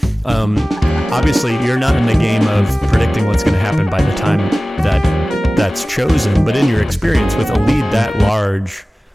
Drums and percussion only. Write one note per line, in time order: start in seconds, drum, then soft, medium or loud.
0.03 kick medium
0.03 closed hi-hat medium
0.03 muted conga medium
0.03 low conga medium
0.30 snare medium
0.30 high conga medium
0.43 high conga medium
0.57 snare medium
0.71 snare medium
0.71 high conga medium
0.82 kick loud
0.82 crash loud
0.96 snare soft
1.09 closed hi-hat medium
1.23 kick loud
1.35 snare loud
1.35 closed hi-hat medium
1.62 snare soft
1.62 closed hi-hat medium
1.88 kick medium
1.88 closed hi-hat medium
2.03 snare soft
2.14 kick loud
2.14 closed hi-hat medium
2.41 snare loud
2.41 closed hi-hat medium
2.67 open hi-hat medium
2.82 snare soft
2.93 kick loud
2.93 closed hi-hat loud
3.19 closed hi-hat medium
3.34 kick loud
3.47 snare loud
3.47 closed hi-hat medium
3.72 closed hi-hat medium
3.99 kick medium
3.99 closed hi-hat loud
4.13 snare soft
4.26 closed hi-hat medium
4.52 snare loud
4.52 closed hi-hat medium
4.78 open hi-hat medium
4.92 kick loud
4.92 snare soft
5.05 kick loud
5.05 closed hi-hat loud
5.31 closed hi-hat medium
5.45 kick loud
5.58 snare loud
5.58 closed hi-hat medium
5.84 snare soft
5.84 closed hi-hat medium
6.09 kick loud
6.09 closed hi-hat loud
6.24 snare soft
6.35 kick loud
6.35 closed hi-hat medium
6.62 snare loud
6.62 closed hi-hat medium
6.88 open hi-hat medium
7.03 snare soft
7.15 kick loud
7.15 closed hi-hat loud
7.30 snare soft
7.41 closed hi-hat medium
7.55 kick loud
7.68 snare loud
7.68 closed hi-hat loud
7.94 closed hi-hat medium
8.20 kick medium
8.20 closed hi-hat medium